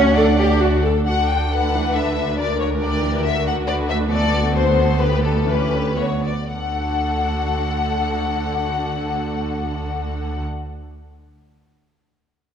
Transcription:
Already playing: D2 C#4 F#4 C#5 F#5
0.15 D4 A4 D5
0.39 G4
0.62 F#4
0.85 A4
1.06 D2 D3 D4 F#4 A4 F#5
1.30 G5
1.51 D3 A4 B4 F#5
1.74 E3
1.95 D3 A4 E5
2.39 D3 A#4 D5
2.60 C#5
2.81 D3 D4 G4 D5
3.03 E3
3.23 D3 F#4 E5
3.47 F#5
3.65 D2 D3 D4 B4 D5
3.89 E5
4.09 E3 B3 F#4 A4 D5
4.31 D3
4.54 A4 C5
4.99 D3 G4 B4
5.23 A4
5.47 E3 C#4 G4 B4
5.72 D3
5.98 D3 B3 F#4 B4 C#5
6.26 D5
6.51 D2 D3 D4 F#4 A4 F#5

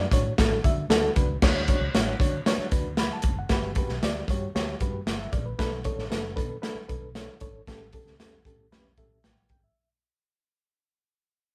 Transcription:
0.11 A2 D4 F#4 C#5, kick, closed hi-hat
0.38 A1 D4 F#4 A4, kick, snare, closed hi-hat
0.64 D3 D4 F#4 E5, kick, closed hi-hat
0.89 D2 D4 F#4 A4, snare, closed hi-hat
1.16 C#2 D4 F#4 B4, kick, closed hi-hat
1.42 D2 D4 F#4 C#5, kick, snare, crash
1.68 D4 F#4 C#5, kick, closed hi-hat
1.80 C#2
1.94 A1 D4 F#4 C#5, snare, closed hi-hat
2.19 D3 D4 F#4 C#5, kick, closed hi-hat
2.46 D4 F#4 C#5, snare, closed hi-hat
2.58 muted fingered electric bass stroke
2.71 D2 D4 F#4 B4, kick, closed hi-hat
2.97 B5, snare, closed hi-hat
3.13 A5
3.22 F#1, kick, closed hi-hat
3.39 F#5
3.49 G1 F#4 G4 B4, kick, snare, closed hi-hat
3.75 F#4 G4 B4, kick, closed hi-hat
3.89 B1, snare
4.02 D2 F#4 G4 D5, snare, closed hi-hat
4.28 G2 F#4 G4 C#5, kick, closed hi-hat
4.55 D2 F#4 G4 C#5, snare, closed hi-hat
4.80 G2 F#4 G4 B4, kick, closed hi-hat
5.06 G1 F#5, snare, closed hi-hat
5.19 E5
5.33 A#1 D5, kick, closed hi-hat
5.46 B4
5.59 B1 D4 A4 B4, kick, snare, closed hi-hat
5.84 D4 A4 C#5, kick, closed hi-hat
5.97 A1, snare
6.10 F#1 D4 A4 B4, snare, closed hi-hat
6.36 B2 D4 A4 B4, kick, closed hi-hat
6.62 D4 A4 B4, snare, closed hi-hat
6.75 muted fingered electric bass stroke
6.88 B1 D4 A4 B4, kick, closed hi-hat
7.15 D4 A4 C#5, snare, closed hi-hat
7.40 G#1 D4 A4 C#5, kick, closed hi-hat
7.67 A1 C#4 G4 A4, kick, snare, closed hi-hat
7.92 C#4 G4 A4, kick, closed hi-hat
8.06 C#2, snare
8.20 C#4 G4 A4, snare, closed hi-hat
8.45 A2 C#4 G4 A4, kick, closed hi-hat
8.71 E2 C#4 G4 B4, snare, closed hi-hat
8.97 A2 C#4 G4 A4 E5, kick, closed hi-hat
9.24 A1 F#5 G5, snare, closed hi-hat
9.49 G#1 G5, kick, closed hi-hat
9.64 E5

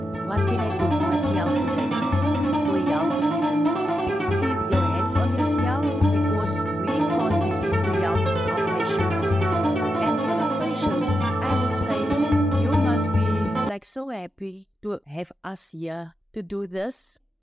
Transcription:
Already playing: A2 E3
0.03 tabla te
0.14 A4, tabla ke
0.25 tabla te
0.36 G4, tabla tin, tabla ge
0.47 F#4
0.58 E4, tabla na
0.70 F#4
0.79 E4, tabla tin, tabla ge
0.90 D4
1.00 E4, tabla na
1.12 D4
1.23 C4, tabla tin, tabla ge
1.33 D4
1.46 C4, tabla na
1.56 B3
1.67 C4, tabla na
1.75 B3 C4
1.91 A3
2.02 B3
2.12 C4, tabla na, tabla ge
2.22 D4
2.33 B3, tabla te
2.43 C4, tabla ge
2.53 D4, tabla tin
2.65 C4
2.76 tabla na
2.86 D4
2.98 E4, tabla tin
3.10 C4
3.20 D4, tabla na
3.31 E4
3.42 D4, tabla na
3.65 E4
3.75 F#4
3.85 E4, tabla na
3.98 F#4
4.07 G4, tabla ke
4.20 F#4
4.28 G4, tabla tin, tabla ge
4.42 A4
4.51 tabla na
4.61 tabla ke
4.72 B3 A4, tabla tin, tabla ge
4.93 A4, tabla na
5.15 C4 A4, tabla na, tabla ge
5.37 D4 A4, tabla te
5.58 A4, tabla na, tabla ge
5.80 C4, tabla te
6.01 A2 E3 D4, tabla tin, tabla ge
6.12 A4
6.23 A4
6.33 A4
6.43 A4, tabla tin, tabla ge
6.55 A4
6.66 A4, tabla na
6.87 C4, tabla na
6.99 D4
7.08 E4, tabla na
7.19 F#4
7.30 E4, tabla tin, tabla ge
7.41 F#4
7.51 A4, tabla na
7.61 G4, tabla ke
7.72 A4, tabla tin, tabla ge
7.83 F#4
7.93 G4, tabla na
8.03 A4
8.15 A4, tabla tin, tabla ge
8.26 C5
8.35 B4, tabla na
8.46 A4, tabla ke
8.56 G4, tabla na
8.67 F#4
8.79 A4
8.89 G4
8.99 F#4, tabla na, tabla ge
9.10 E4
9.20 G4, tabla te
9.30 A4, tabla ge
9.41 F#4, tabla tin
9.52 E4
9.63 D4
9.75 F#4
9.82 A4, tabla tin
9.94 E4
10.03 D4, tabla na
10.17 C4
10.24 E4, tabla na
10.40 D4
10.50 C4
10.60 B3
10.66 tabla te
10.77 tabla te
10.82 D4
10.87 C4, tabla ke
10.98 B3, tabla te
11.08 A4, tabla tin, tabla ge
11.20 A3
11.29 A4, tabla na
11.45 B3 C4
11.50 tabla tin, tabla ge
11.59 A4
11.70 A4, tabla na
11.81 A4, tabla ke
11.90 C4, tabla te
12.02 A4, tabla te
12.10 D4, tabla ke
12.22 A4, tabla te
12.32 A4, tabla na, tabla ge
12.51 C4, tabla ge
12.64 A4
12.71 A2 E3 D4, tabla tin, tabla ge
12.84 A4
12.92 A4
13.04 A4
13.13 A4, tabla tin, tabla ge
13.24 A4
13.34 A4, tabla na
13.44 A4, tabla ke
13.55 B3, tabla na

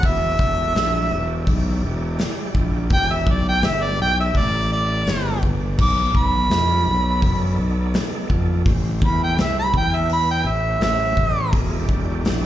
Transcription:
0.01 E1 G#3 E4 G4 D5, kick, open hi-hat
0.06 E5
0.39 E1, kick
0.75 A#1, snare, open hi-hat
1.11 E1
1.47 B1, kick, open hi-hat
1.82 E1
2.19 snare, open hi-hat
2.54 A#1, kick
2.89 E1 G#3 E4 G4 D5, kick, open hi-hat
2.94 G5
3.12 E5
3.26 B1, kick
3.31 D5
3.49 G5
3.62 G1 E5, snare, open hi-hat
3.84 D5
3.99 B1 G5
4.20 E5
4.34 A1 E4 A4 D5 E5, kick, open hi-hat
4.73 D5
5.06 G1 D4 G4 D5, snare, open hi-hat
5.43 kick
5.78 B1 B3 D#4 A4 D5 D6, kick, crash
6.14 B1, kick
6.18 B5
6.50 F2, snare, open hi-hat
6.86 B1
7.22 F#2, kick, open hi-hat
7.58 B1
7.94 snare, open hi-hat
8.30 F2, kick
8.66 A1 A3 C#4 G4 C5, kick, open hi-hat
9.02 E2 B5, kick
9.24 G5
9.37 C2, snare, open hi-hat
9.41 E5
9.59 B5
9.74 E2 B3 E4 B4 G5, kick
9.96 E5
10.10 B5, open hi-hat
10.31 G5
10.44 A1 A3 C#4 G4 C5 E5
10.80 A1 E5, snare, open hi-hat
11.17 A1, kick
11.53 E1 A3 F4 G#4 D#5, kick, open hi-hat
11.79 G#3 E4 G4 D5
11.89 E1, kick
12.24 A#1, snare, open hi-hat

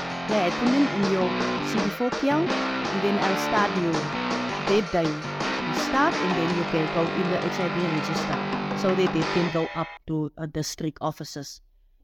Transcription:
Already playing: F2 C3 F3
0.02 tambourine
0.10 kick, tambourine
0.19 tambourine
0.29 D3 A3 D4, snare, tambourine, crash
0.48 snare, tambourine
0.57 tambourine
0.66 G2 D3 G3, kick, snare, crash
0.85 G2 D3
1.03 G2, snare, crash
1.07 D3
1.21 B2 F#3 B3, kick
1.40 snare, crash
1.57 G2 D3 G3, kick
1.78 snare, crash
2.12 kick, snare, crash
2.31 G2 D3
2.46 C3 G3 C4, snare, crash
2.82 G2 D3 G3, kick, snare, crash
3.20 D3 A3 D4, snare, crash
3.57 G2 D3 G3, kick, snare, tambourine, crash
3.75 G2 D3, tambourine
3.93 G2 D3, snare, tambourine, crash
4.12 B2 F#3 B3, kick, tambourine
4.30 snare, tambourine, crash
4.49 G2 D3 G3, kick, tambourine
4.67 snare, tambourine, crash
4.86 tambourine
5.04 kick, snare, tambourine, crash
5.22 G2 D3, tambourine
5.40 C3 G3, snare, tambourine, crash
5.44 C4
5.59 B2 F#3 B3, kick
5.76 G2 D3 G3, snare, tambourine, crash
5.94 tambourine
6.11 D3 A3 D4, snare, tambourine
6.30 C3 G3 C4, floor tom, tambourine
6.48 G2 D3 G3, kick, crash, tambourine
6.68 kick, crash
6.87 crash
7.06 kick, crash
7.25 crash
7.42 kick, crash
7.60 crash
7.79 kick, crash
7.97 crash
8.15 snare
8.33 high tom
8.53 high tom
8.71 mid tom
8.89 mid tom
9.06 floor tom
9.20 G2 D3, kick, snare, crash
9.25 G3

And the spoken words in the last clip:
creatinine and your CD4 count, and then I'll start you that day. You start and then you can go in the HIV register so that it can go up to uh, district offices